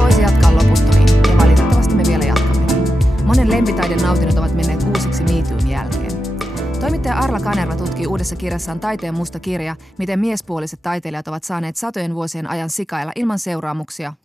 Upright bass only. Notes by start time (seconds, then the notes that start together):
0.11 C2
0.60 G1
0.92 G1
1.40 C2
1.72 C2
2.22 C2
2.69 C2
3.18 C2
3.51 G1
3.99 C2
4.30 C2
4.80 C2
5.27 C2
5.76 C2
6.09 G1
6.57 C2
6.88 C2
7.38 C2
7.85 C2
8.35 C2
8.67 G1
9.15 C2
9.46 C2
9.96 C2
10.43 C2
10.93 G1
11.25 G1
11.72 G1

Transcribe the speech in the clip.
voisi jatkaa loputtomiin, ja valitettavasti me vielä jatkammekin. Monen lempitaiden nautinnot ovat menneet uusiksi miituun jälkeen. Toimittaja Arla Kanerva tutkii uudessa kirjassaan Taiteen musta kirja, miten miespuoliset taiteilijat ovat saaneet satojen vuosien ajan sikailla ilman seuraamuksia,